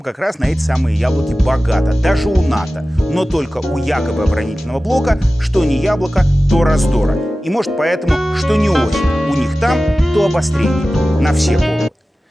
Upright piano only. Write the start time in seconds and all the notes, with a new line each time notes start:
1.08 A#3 D#4 G#4 C#5
1.71 A#3 D#4 G#4 C#5
2.03 A#3 D#4 G#4 D#5
2.99 A#3 D#4 G#4 C#5
3.63 C#4 F#4 C5 F5
3.96 B3 E4 A4 D5
4.15 A#3 D#4 G#4 C#5
4.90 A#3 D#4 G#4 C#5
5.54 A#3 D#4 G#4 C#5
6.50 G#3 C#4 F#4 C5
6.82 A3 D4 G4 C5
7.02 A#3 D#4 G#4 C#5
7.14 C4 F4 A#4 D#5
7.66 C4 F4 A#4 D#5
8.73 B3 E4 A4 D5
8.93 A#3 D#4 G#4 C#5
9.68 C4 F4 A#4 D#5
10.63 G#3 C#4 F#4 C5
10.95 A3 D4 G4 C5
11.15 A#3 D#4 G#4 C#5
11.46 C#4 F#4 C5 F5
11.78 A#3 D#4 G#4 C#5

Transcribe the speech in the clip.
как раз на эти самые яблоки богата, даже у НАТО. Но только у якобы оборонительного блока, что не яблоко, то раздора. И может поэтому, что не осень, у них там, то обострение. На все головы.